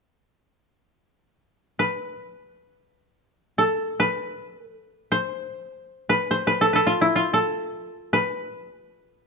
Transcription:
koto
1.79 B4
3.58 A4
4.00 B4
4.56 A#4
4.69 A4
5.12 C5
6.09 B4
6.31 C5
6.47 B4
6.61 A4
6.73 A4 B4
6.87 F4
7.01 E4
7.16 F4
7.33 A4
8.13 B4

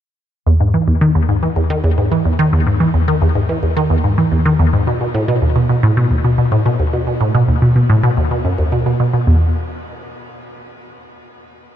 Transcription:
synth arpeggio sound
0.47 E2
0.60 G#2
0.74 E3
0.88 E2
1.01 D#3
1.15 E2
1.29 G#2
1.43 E3
1.56 E2
1.70 D#3
1.84 E2
1.98 G#2
2.12 E3
2.25 E2
2.39 D#3
2.53 E2
2.67 G#2
2.80 E3
2.94 E2
3.08 D#3
3.22 E2
3.35 G#2
3.49 E3
3.63 E2
3.77 D#3
3.90 E2
4.04 G#2
4.18 E3
4.32 E2
4.46 D#3
4.59 E2
4.73 G#2
4.87 B2
5.01 B2
5.14 A2
5.28 B2
5.42 D#2
5.56 B2
5.69 B2
5.83 A2
5.97 B2
6.11 D#2
6.25 B2
6.38 B2
6.52 A2
6.66 B2
6.79 D#2
6.93 B2
7.07 B2
7.21 A2
7.35 B2
7.48 D#2
7.62 B2
7.76 B2
7.90 A2
8.03 B2
8.17 D#2
8.31 B2
8.45 F#2
8.58 D#2
8.72 B2
8.86 B2
9.00 B2
9.13 B2
9.27 E2

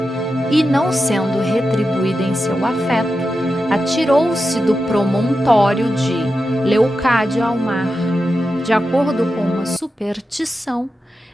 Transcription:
ambient pad
Already playing: C3 C4 A4 E5
1.34 F3
3.99 C3
6.65 F3
9.29 C3

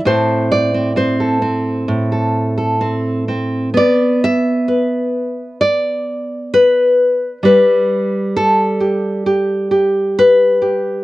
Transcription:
nylon-string guitar
0.05 A2 C4 A4 C5
0.52 D5
0.74 C4
0.96 C4 C5
1.20 A4
1.42 C4
1.88 A2
2.12 A4
2.58 A4
2.81 C4
3.28 C4
3.74 B3 D5
4.24 E5
4.68 B4
5.61 D5
6.54 B4
7.43 G3 B4
8.36 A4
8.80 G4
9.26 G4
9.71 G4
10.19 B4
10.62 G4

